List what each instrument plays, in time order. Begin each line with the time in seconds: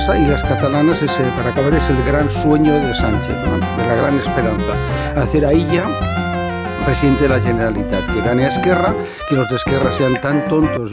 Already playing: upright bass C2, trumpet G5
0.12 grand piano G3 G4 C5, high conga
0.28 trumpet F5, high conga, low agogo, short guiro
0.43 upright bass G2, grand piano D3 D4 D5, trumpet G5, low agogo, short guiro
0.60 grand piano G3 C5, trumpet D#5, high conga, low conga, low agogo, long guiro
0.75 grand piano G3 G4 C5, trumpet C5, high conga
0.91 upright bass F2, trumpet A#4, high conga, low timbale, low agogo, short guiro
1.07 grand piano F3 F4 F5, trumpet C5, high conga, low agogo, short guiro
1.23 grand piano F3 F4 F5, trumpet G4, high conga, long guiro
1.39 trumpet F4, high conga, low agogo
1.55 grand piano G#3 G#4 C5, trumpet D#4, high conga, low agogo, short guiro
1.71 upright bass C2, grand piano F3 F4 F5, trumpet C4, high conga, short guiro
1.87 high conga, low agogo, long guiro
2.02 grand piano G#3 G#4 C5, high conga
2.19 upright bass G1, high conga, low agogo, short guiro
2.35 grand piano F3 F4 F5, short guiro
2.51 high conga, low agogo, long guiro
2.65 grand piano B3 B4 D5, trumpet G5, high conga
2.82 trumpet F#5, high conga, low agogo, short guiro
2.98 upright bass D2, grand piano F3 F4 F5, trumpet F5, high conga, low agogo, short guiro
3.14 grand piano B3 B4 D5, trumpet B4, high conga, low conga, low agogo, long guiro
3.30 grand piano B3 B4 D5, trumpet F5, high conga, low conga
3.46 upright bass F2, trumpet B4, high conga, low agogo, short guiro
3.61 grand piano F3 F4 F5, trumpet G4, high conga, low agogo, short guiro
3.77 grand piano F3 F4 F5, trumpet A#4, high conga, long guiro
3.94 trumpet G4, high conga, low agogo
4.09 grand piano G#3 G#4 C5, trumpet F4, high conga, low agogo, short guiro
4.25 upright bass C2, grand piano F3 F4 F5, trumpet G4, high conga, short guiro
4.41 trumpet F4, high conga, low agogo, long guiro
4.57 grand piano G#3 G#4 C5, trumpet D#4, high conga
4.73 upright bass C2, trumpet F4, low conga, low agogo, short guiro
4.89 grand piano D3 D4 D5, trumpet C4, low conga, short guiro
5.05 high conga, low agogo, long guiro
5.21 grand piano G3 G4 C5, high conga
5.36 high conga, low agogo, short guiro
5.53 upright bass G2, grand piano D3 D4 D5, high conga, low agogo, short guiro
5.68 grand piano G3 G4 C5, trumpet C5, high conga, low conga, low agogo, long guiro
5.84 grand piano G3 G4 C5, trumpet D#5, high conga
6.00 upright bass F2, trumpet F5, high conga, low agogo, short guiro
6.16 grand piano F3 F4 F5, high conga, low agogo, short guiro
6.33 grand piano F3 F4 F5, trumpet C5, long guiro
6.49 trumpet A#4, high conga, low agogo
6.65 grand piano G#3 G#4 C5, trumpet F4, high conga, low agogo, short guiro
6.81 upright bass C2, grand piano F3 F4 F5, high conga, short guiro
6.97 high conga, low agogo
7.13 grand piano G#3 G#4 C5, high conga
7.29 upright bass G1, high conga, low timbale, low agogo, short guiro
7.44 grand piano F3 F4 F5, high conga, short guiro
7.60 high conga, low agogo, long guiro
7.76 grand piano B3 B4 D5, high conga
7.92 trumpet B4, high conga, low agogo, short guiro
8.08 upright bass D2, grand piano F3 F4 F5, trumpet F5, low agogo, short guiro
8.23 grand piano B3 B4 D5, high conga, low conga, low agogo, long guiro
8.40 grand piano B3 B4 D5, trumpet G5, high conga, low conga
8.55 upright bass F2, high conga, low timbale, low agogo, short guiro
8.71 grand piano F3 F4 F5, trumpet F5, high conga, low agogo, short guiro
8.87 upright bass F2, grand piano F4 G4 G#4, high conga, high timbale, long guiro
9.20 trumpet D#5
9.35 trumpet F5
9.51 trumpet D#5
9.66 upright bass F2, grand piano F4 G4 G#4, trumpet A#4, high conga, high timbale, long guiro
9.82 upright bass F2, grand piano F4 G4 G#4, trumpet D#5, high conga, high timbale, long guiro
9.99 trumpet C5
10.14 horn section C4 C5, high conga, low agogo
10.30 baritone saxophone D#3, grand piano G3 G4 G5, horn section D4 D5, high conga
10.46 high conga, low agogo
10.62 upright bass G2, baritone saxophone F3, grand piano C4 C5 C6, horn section D4 D5, high conga, low agogo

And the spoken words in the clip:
y las catalanas, ese, para acabar, es el gran sueño de Sánchez, de la gran esperanza. Hacer ahí ya presidente de la Generalitat, que gane a Esquerra, que los de Esquerra sean tan tontos,